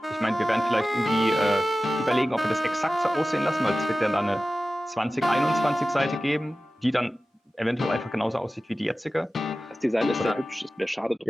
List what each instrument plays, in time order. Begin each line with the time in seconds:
0.03 tenor saxophone D#4
0.29 tenor saxophone F4
0.81 tenor saxophone G#4
1.06 clean electric guitar D#3 A3 D4 G4, tenor saxophone A4
1.31 clean electric guitar D#3 A3 D4 A4
1.84 clean electric guitar D#3 A3 D4 G4
2.11 tenor saxophone F4
2.37 tenor saxophone D#4
2.88 tenor saxophone F4
3.14 tenor saxophone D#4
3.66 clean electric guitar D#3 A3 D4 G4
4.18 tenor saxophone F4
5.22 clean electric guitar D#3 A3 D4 G4, tenor saxophone F4
5.48 clean electric guitar D#3 A3 D4 A4
6.00 clean electric guitar D#3 A3 D4 G4
7.80 clean electric guitar D#3 A3 D4 G4
9.35 clean electric guitar D#3 A3 D4 G4
10.01 clean electric guitar D#3 A3 D4 G4
10.13 clean electric guitar D#3 A3 D4 G4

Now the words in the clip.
Ich meine, wir werden vielleicht irgendwie äh, überlegen, ob wir das exakt so aussehen lassen, weil es wird ja dann eine 2021 Seite geben, die dann eventuell einfach genauso aussieht wie die jetzige. Das Design ist Oder, sehr hübsch, das wäre schade drum.